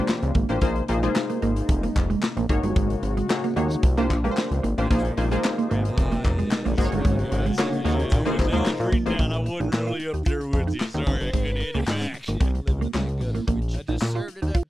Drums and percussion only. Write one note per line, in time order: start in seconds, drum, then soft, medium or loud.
0.08 snare loud
0.08 clap medium
0.22 closed hi-hat medium
0.35 kick loud
0.35 closed hi-hat medium
0.49 closed hi-hat medium
0.61 kick loud
0.61 closed hi-hat medium
0.76 closed hi-hat soft
0.88 closed hi-hat medium
1.03 closed hi-hat medium
1.16 snare loud
1.16 clap medium
1.16 clap loud
1.30 closed hi-hat medium
1.42 closed hi-hat medium
1.56 closed hi-hat medium
1.69 kick loud
1.69 closed hi-hat loud
1.83 closed hi-hat medium
1.96 kick loud
1.96 clap medium
1.96 closed hi-hat medium
2.10 closed hi-hat soft
2.22 snare loud
2.22 clap medium
2.37 closed hi-hat medium
2.49 kick loud
2.49 closed hi-hat medium
2.63 closed hi-hat medium
2.76 kick loud
2.76 closed hi-hat medium
2.90 closed hi-hat medium
3.03 closed hi-hat medium
3.17 closed hi-hat medium
3.30 snare loud
3.30 clap medium
3.44 closed hi-hat soft
3.57 closed hi-hat medium
3.71 closed hi-hat medium
3.83 kick loud
3.83 closed hi-hat loud
3.98 closed hi-hat medium
4.10 kick medium
4.10 clap medium
4.10 closed hi-hat medium
4.25 closed hi-hat soft
4.37 snare loud
4.37 clap medium
4.37 clap loud
4.52 closed hi-hat medium
4.64 closed hi-hat medium
4.78 closed hi-hat medium
4.91 kick loud
4.91 closed hi-hat medium
5.05 closed hi-hat medium
5.17 closed hi-hat medium
5.32 closed hi-hat medium
5.44 snare loud
5.44 clap loud
5.44 clap medium
5.59 closed hi-hat medium
5.71 closed hi-hat medium
5.85 closed hi-hat medium
5.98 kick loud
5.98 closed hi-hat medium
6.12 closed hi-hat medium
6.24 kick loud
6.24 clap medium
6.24 closed hi-hat medium
6.39 closed hi-hat soft
6.51 snare loud
6.51 clap medium
6.66 closed hi-hat medium
6.78 kick loud
6.78 closed hi-hat medium
6.92 closed hi-hat medium
7.05 kick loud
7.05 closed hi-hat medium
7.19 closed hi-hat medium
7.32 closed hi-hat medium
7.46 closed hi-hat medium
7.59 snare loud
7.59 clap medium
7.59 clap loud
7.73 closed hi-hat medium
7.86 closed hi-hat medium
8.00 closed hi-hat medium
8.12 kick loud
8.12 closed hi-hat loud
8.27 closed hi-hat medium
8.39 kick medium
8.39 clap medium
8.39 closed hi-hat medium
8.54 closed hi-hat soft
8.66 snare loud
8.66 clap medium
8.67 clap loud
8.80 closed hi-hat medium
8.92 kick loud
8.92 closed hi-hat medium
9.06 closed hi-hat medium
9.19 kick loud
9.19 closed hi-hat medium
9.33 closed hi-hat soft
9.46 closed hi-hat medium
9.61 closed hi-hat soft
9.73 snare loud
9.73 clap medium
9.87 closed hi-hat soft
10.00 closed hi-hat medium
10.14 closed hi-hat medium
10.26 kick loud
10.26 closed hi-hat medium
10.41 closed hi-hat medium
10.53 kick loud
10.53 closed hi-hat medium
10.68 closed hi-hat soft
10.80 snare loud
10.80 clap medium
10.95 closed hi-hat medium
11.07 kick medium
11.07 closed hi-hat medium
11.21 closed hi-hat medium
11.34 kick loud
11.34 closed hi-hat medium
11.47 closed hi-hat soft
11.60 closed hi-hat medium
11.75 closed hi-hat medium
11.87 snare loud
11.87 clap medium
12.02 closed hi-hat soft
12.14 closed hi-hat medium
12.28 closed hi-hat medium
12.41 kick loud
12.41 closed hi-hat loud
12.55 closed hi-hat soft
12.67 kick medium
12.67 closed hi-hat medium
12.82 closed hi-hat soft
12.94 snare loud
12.94 clap medium
13.09 closed hi-hat soft
13.21 closed hi-hat medium
13.35 closed hi-hat medium
13.48 kick loud
13.48 closed hi-hat medium
13.62 closed hi-hat soft
13.75 closed hi-hat medium
13.89 closed hi-hat soft
14.02 snare loud
14.02 clap medium
14.16 closed hi-hat soft
14.28 closed hi-hat medium
14.42 closed hi-hat medium
14.55 kick loud
14.55 closed hi-hat medium